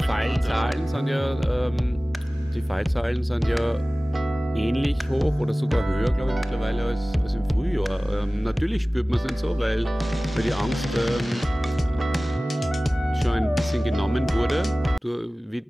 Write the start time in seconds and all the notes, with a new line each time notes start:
0.00 D2 D3 B3 F#4 E5, kick
0.36 D2, kick
0.55 D3 B3 F#4 A4
0.72 finger snap
0.93 D3
1.19 D2
1.43 D2, kick
1.79 D2, kick
2.15 finger snap
2.86 D2, kick
3.42 D2 D3 B3 F#4 E5, kick
3.57 finger snap
4.13 D3 B3 F#4 E5
4.85 D2, kick
5.00 finger snap
5.21 D3, kick
5.71 G1 G3 D4 B4 E5, kick
6.07 G1, kick
6.27 G3 D4 B4 F5
6.37 F#5
6.43 finger snap
7.14 G1, kick
7.50 G1, kick
7.86 finger snap
8.57 A1, kick, swell
8.93 C#2
9.13 A1 A3 G4 B4 D5, kick
9.29 finger snap
9.85 A3 G4 B4 D5
10.00 snare
10.12 snare
10.24 snare
10.36 snare
10.48 snare
10.60 snare
10.72 snare
10.84 snare
10.96 snare
11.08 snare
11.20 snare
11.32 snare
11.42 D2 D3 B3 F#4 E5, kick, closed hi-hat
11.64 cross-stick
11.79 D2, kick, closed hi-hat
11.99 D3 B3 F#4 E5
12.14 snare, closed hi-hat
12.36 D3
12.50 E5, closed hi-hat
12.61 D2, closed hi-hat
12.71 F#5, closed hi-hat
12.86 D2 F#5, kick, closed hi-hat
13.21 D2, kick, closed hi-hat
13.42 D5
13.57 snare, closed hi-hat
13.92 D3 B3 F#4 E5
14.28 D2 D3 B3 F#4 E5, kick, closed hi-hat
14.50 cross-stick
14.64 closed hi-hat
14.85 D2 D3 B3 F#4 E5, kick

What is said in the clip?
Fallzahlen sind ja, ähm, die Fallzahlen sind ja ähnlich hoch oder sogar höher, glaube ich, mittlerweile als, als im Frühjahr. Ähm, natürlich spürt man es nicht so, weil, weil die Angst ähm, äh, schon ein bisschen genommen wurde, wie,